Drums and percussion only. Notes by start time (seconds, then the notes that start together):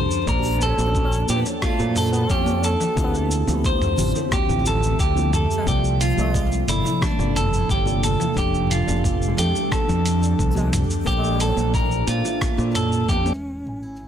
0.11 cabasa
0.27 kick, cabasa
0.45 cabasa
0.61 cabasa
0.78 high conga, cabasa
0.95 kick, cabasa
1.12 cabasa
1.28 cabasa
1.46 high bongo, cabasa
1.62 kick, cross-stick, high conga, cabasa
1.79 high bongo, cabasa
1.96 mid tom, cabasa
2.13 cabasa
2.30 kick, cabasa
2.46 high conga, cabasa
2.64 cabasa
2.80 high bongo, low conga, cabasa
2.97 kick, cabasa
3.14 cabasa
3.31 cabasa
3.47 high conga, low conga, cabasa
3.65 kick, cabasa
3.82 mid tom, cabasa
3.98 low conga, cabasa
4.15 high bongo, cabasa
4.31 kick, cross-stick, high conga, cabasa
4.49 cabasa
4.66 cabasa
4.83 cabasa
4.99 kick, cabasa
5.17 high conga, cabasa
5.33 mid tom, cabasa
5.51 cabasa
5.67 kick, cabasa
5.84 cabasa
6.01 closed hi-hat, cabasa
6.17 high conga, cabasa
6.34 kick, cabasa
6.52 cabasa
6.68 closed hi-hat, cabasa
6.85 high bongo, cabasa
7.01 kick, cross-stick, high conga, cabasa
7.19 high bongo, cabasa
7.36 closed hi-hat, mid tom, cabasa
7.53 cabasa
7.69 kick, cabasa
7.86 high conga, cabasa
8.03 closed hi-hat, cabasa
8.20 high bongo, low conga, cabasa
8.37 kick, cabasa
8.54 cabasa
8.71 closed hi-hat, cabasa
8.88 high conga, low conga, cabasa
9.04 kick, cabasa
9.22 cabasa
9.37 closed hi-hat, low conga, cabasa
9.55 high bongo, cabasa
9.72 kick, cross-stick, high conga, cabasa
9.89 cabasa
10.06 closed hi-hat, cabasa
10.23 cabasa
10.39 kick, cabasa
10.55 high conga, cabasa
10.73 closed hi-hat, mid tom, cabasa
10.90 cabasa
11.06 kick, cabasa
11.24 cabasa
11.40 closed hi-hat, cabasa
11.57 high conga, cabasa
11.74 kick, cabasa
11.91 cabasa
12.08 closed hi-hat, cabasa
12.25 high bongo, cabasa
12.41 kick, cross-stick, high conga, cabasa
12.59 high bongo, cabasa
12.75 closed hi-hat, mid tom, cabasa
12.92 cabasa
13.09 kick, cabasa
13.26 high conga, cabasa